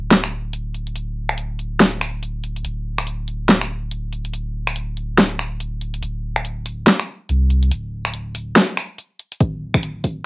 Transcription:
Already playing: D1
0.11 snare, closed hi-hat
0.24 finger snap
0.53 closed hi-hat
0.75 closed hi-hat
0.87 closed hi-hat
0.96 closed hi-hat
1.29 finger snap, closed hi-hat
1.38 closed hi-hat
1.59 closed hi-hat
1.80 snare, closed hi-hat
2.01 finger snap
2.23 closed hi-hat
2.44 closed hi-hat
2.56 closed hi-hat
2.65 D1, closed hi-hat
2.98 finger snap, closed hi-hat
3.07 closed hi-hat
3.28 closed hi-hat
3.49 snare, closed hi-hat
3.61 finger snap
3.91 closed hi-hat
4.12 closed hi-hat
4.25 closed hi-hat
4.33 closed hi-hat
4.67 finger snap, closed hi-hat
4.76 closed hi-hat
4.97 closed hi-hat
5.18 snare, closed hi-hat
5.39 finger snap
5.60 closed hi-hat
5.81 closed hi-hat
5.94 closed hi-hat
6.03 D1, closed hi-hat
6.36 finger snap, closed hi-hat
6.45 closed hi-hat
6.66 open hi-hat
6.87 snare, closed hi-hat
7.00 finger snap
7.29 C2, closed hi-hat
7.50 closed hi-hat
7.63 closed hi-hat
7.71 D1, closed hi-hat
8.05 finger snap, closed hi-hat
8.14 closed hi-hat
8.35 open hi-hat
8.56 snare, closed hi-hat
8.77 finger snap
8.98 closed hi-hat
9.19 closed hi-hat
9.32 closed hi-hat
9.40 D1, kick, closed hi-hat
9.74 finger snap, kick, closed hi-hat
9.83 closed hi-hat
10.04 kick, open hi-hat

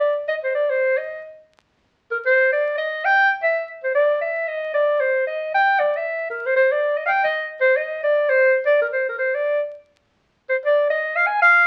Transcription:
Already playing: D5
0.28 D#5
0.44 C5
0.55 D5
0.70 C5
0.97 D#5
2.11 A#4
2.26 C5
2.52 D5
2.78 D#5
3.05 G5
3.43 E5
3.84 C5
3.95 D5
4.21 E5
4.48 D#5
4.74 D5
5.00 C5
5.27 D#5
5.54 G5
5.80 D5
5.97 E5
6.30 A#4
6.46 C5
6.56 C5
6.72 D5
6.98 D#5
7.06 F5 G5
7.24 D#5
7.61 C5
7.76 D#5
8.03 D5
8.29 C5
8.66 D5
8.82 A#4
8.93 C5
9.09 A#4
9.18 C5
9.34 D5
10.49 C5
10.65 D5
10.90 D#5
11.16 F5
11.27 G#5
11.42 F5

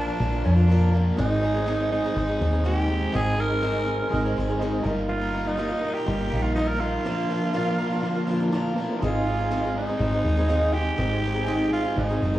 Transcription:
Already playing: F3 A#3 D4 F4 A#4
0.07 A#3 D4 F4
0.19 A#1 A#2 D3 F3 A#3 D4 A#4
0.23 F4
0.32 A#3 D4 F4
0.44 F2 F3 A#3 D4 F4
0.56 A#3 D4 F4
0.69 A#2 F3 A#3 D4 F4 A#4
0.92 F3 A#3 D4 A#4
0.96 D4 F4
1.16 G#1 G#2 D#3 G#3 C4 D#4 G#4 C5 D#5
1.41 G#3 C4 D#4 G#4
1.54 G#3 C4 D#4 G#4
1.65 G#2 D#3 G#3 C4 D#4 G#4 C5 D#5
1.78 G#3 C4 D#4 G#4
1.91 G#3 C4 D#4 G#4
2.05 G#3 C4 D#4 G#4
2.14 G#1 G#2 D#3 G#3 D#4 G#4 C5 D#5
2.18 C4 D#4 G#4
2.28 G#3 C4 D#4 G#4
2.40 D#2 G#3 C4 D#4 G#4
2.52 G#3 C4 D#4 G#4
2.62 G#2 D#3 G#3 C4 D#4 G4 G#4 C5 D#5
2.86 G#3 C4 G#4
2.91 D#4 G#4
3.12 G#1 G#2 D#3 G#3 C4 D#4 G#4 C5 D#5
3.36 G#3 C4 D#4 G#4
3.41 G#4 A#4
3.49 G#3 C4 D#4 G#4
3.62 G#2 D#3 G#3 C4 D#4 G#4 C5 D#5
3.85 G#3 C4 D#4 G#4
3.99 G#3 C4 D#4 G#4
4.09 G#2 D#3 G#3 C4 D#4 G#4 C5 D#5
4.13 G#1 D#4 G#4
4.24 G#3 C4 D#4 G#4
4.36 G#1 G#3 C4 D#4 G#4
4.49 G#3 C4 D#4 G#4
4.59 G#2 D#3 G#3 C4 D#4 G#4 C5 D#5
4.64 G#4
4.83 G1 G3 A#3 D#4 F4 G4 A#4 D#5
4.87 F4
5.08 G3 A#3 D#4 F4 A#4
5.32 G3 A#3 D#4 F4 A#4
5.45 D#4 F4
5.49 A#3
5.57 G3 A#3 D#4 F4 G4 A#4 D#5
5.70 D#4 F4
5.74 A#3
5.81 A#3 D#4 A#4
5.94 D#4 F4 G4
5.99 A#3
6.06 G1 G3 A#3 D#4 F4 G4 A#4 D#5
6.10 F4
6.18 A#3 D#4 F4
6.30 A#1 G3 A#3 D#4
6.34 F4
6.43 A#3 D#4 F4
6.54 G3 A#3 D#4 F4 G4 A#4 D#5
6.59 F4
6.68 A#4
6.80 G3 A#3 D#4 F4 A#4
7.02 A#2 D3 F3 A#3 D4 F4 A#4 D5
7.07 F4 A#4
7.28 F3 A#3 D4 F4 A#4
7.41 A#3 D4 F4
7.53 A#2 F3 A#3 D4 F4 A#4 D5
7.65 A#3 D4 F4
7.78 F3 A#3 D4 A#4
7.90 D4 F4
7.94 A#3
8.02 A#2 D3 F3 A#3 D4 F4 A#4 F5
8.07 F4
8.15 A#3 D4 F4
8.27 F3 A#3 D4 F4
8.40 A#3 D4 F4
8.51 A#2 F3 A#3 D4 F4 A#4 D5
8.55 D4 F4
8.70 A3
8.74 F3 A#3 B3 C4 A#4
8.79 D4 F4
8.83 E4 F4
8.87 G4 A4
8.92 B4 C5
8.98 C4 D#4 G#4 C5 D5
9.02 G#1 G#2 D#3 G#3 C4 D#4 G#4 C5 D#5
9.07 F4
9.26 G#3 C4 D#4 G#4
9.38 G#3 C4 D#4 G#4
9.50 G#2 D#3 G#3 C4 D#4 G#4 C5 D#5
9.63 G#3 C4 D#4 G#4
9.75 G#3 C4 D#4 G#4
9.79 D#4
9.87 G#3 C4 D#4 G#4
9.97 G#1 G#2 D#3 G#3 C4 D#4 G#4 C5 D#5
10.02 D#4 G#4
10.12 G#3 C4 D#4 G#4
10.24 D#2 G#3 C4 D#4 G#4
10.37 G#3 C4 D#4 G#4
10.47 G#2 D#3 G#3 C4 D#4 G#4 C5 F5
10.51 G#4
10.73 G#3 C4 D#4 G4 G#4
10.96 G#1 G#2 D#3 G#3 C4 D#4 G#4 C5 D#5
11.22 G#3 C4 D#4 G#4
11.26 G#4
11.34 G#3 C4 D#4 G#4
11.47 G#2 D#3 G#3 C4 D#4 G#4 C5 D#5
11.70 G#3 C4 D#4 F4 G#4
11.84 G#3 C4 D#4 G#4
11.95 G#1 G#2 D#3 G#3 C4 D#4 G#4 C5 D#5
11.99 D#4 G#4
12.09 G#3 C4 D#4 G#4
12.22 F#1 G#3 C4 D#4 G#4
12.34 D#4 G#4

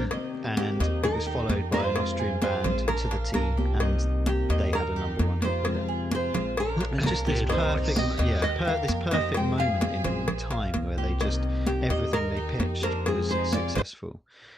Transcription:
0.11 C3 D#3 A#3 C4 D#4 G4, cowbell, high conga
0.35 high conga
0.57 A#3 G4, cowbell, high conga
0.79 D#2 D#3 A#3 C4 D#4 G4, cowbell, high conga
1.03 D#4 A#4, muted nylon-string guitar stroke, cowbell, high conga
1.26 G4, high conga
1.49 F2, cowbell, high conga
1.72 A#3 D#4 F4 G4 C5, cowbell, high conga
1.95 C3 F3 G#3 C4 F4, cowbell, high conga
2.19 G#4, high conga
2.42 F4 C5, cowbell, high conga
2.64 A#1 F3 G#3 C4 F4 C5, cowbell, low conga
2.88 D4 A#4, muted nylon-string guitar stroke, cowbell, high conga, low conga
3.11 F5, cowbell, high conga
3.33 C2 D4 A#4, cowbell, high conga
3.57 A#3 C4 F4 G4, high conga
3.80 C3 D#3 A#3 C4 D#4 G4, cowbell, high conga
4.04 high conga
4.26 A#3 G4, cowbell, high conga
4.49 D#2 D#3 A#3 C4 D#4 G4, cowbell, high conga
4.73 D#4 A#4, muted nylon-string guitar stroke, cowbell, high conga
4.96 G4, high conga
5.19 F2, cowbell, high conga
5.42 A#3 D#4 F4 G4 C5, cowbell, high conga
5.65 C3 F3 G#3 C4 F4, cowbell, high conga
5.88 G#4, high conga
6.11 F4 C5, cowbell, high conga
6.34 A#1 F3 G#3 C4 F4 C5, cowbell, low conga
6.57 D4 A#4, muted nylon-string guitar stroke, cowbell, high conga
6.80 F5, cowbell, high conga
7.03 C2 D4 A#4, cowbell, high conga
7.26 A#3 C4 F4 G4, high conga
7.49 C3 D#3 A#3 C4 D#4 G4 C5, cowbell, high conga
7.73 high conga
7.95 G4 D#5, cowbell, high conga
8.18 D#2 D#3 A#3 C4 D#4 G4, cowbell, high conga
8.42 G4 D#5, muted nylon-string guitar stroke, cowbell, high conga
8.65 G4 A#4 F5, high conga
8.88 F2, cowbell, high conga
9.11 A#3 D#4 G4 C5 D#5, cowbell, high conga
9.34 C3 F3 G#3 C4 F4 C5 G5, cowbell, high conga
9.58 G#4 F5, high conga
9.81 cowbell, high conga
10.04 A#1 F3 G#3 C4 F4 C5, cowbell, low conga
10.28 muted nylon-string guitar stroke, cowbell, high conga, low conga
10.51 F5, cowbell, high conga
10.74 C2, cowbell, high conga
10.97 A#3 C4 F4 G4
11.20 C3 D#3 A#3 C4 D#4 G4, cowbell, high conga
11.44 high conga
11.67 A#3 G4, cowbell, high conga
11.89 D#2 D#3 A#3 C4 D#4 G4, cowbell, high conga
12.13 D#4 A#4, muted nylon-string guitar stroke, cowbell, high conga
12.37 G4, high conga
12.59 F2, cowbell, high conga
12.82 A#3 D4 D#4 G4 A#4 C5, cowbell
13.05 C3 F3 G#3 C4 F4 G#4, cowbell, high conga
13.29 D#4 G#4 C5, high conga
13.53 F4 D5, cowbell, high conga
13.75 A#1 F3 G#3 C4 F4 C5, cowbell, low conga

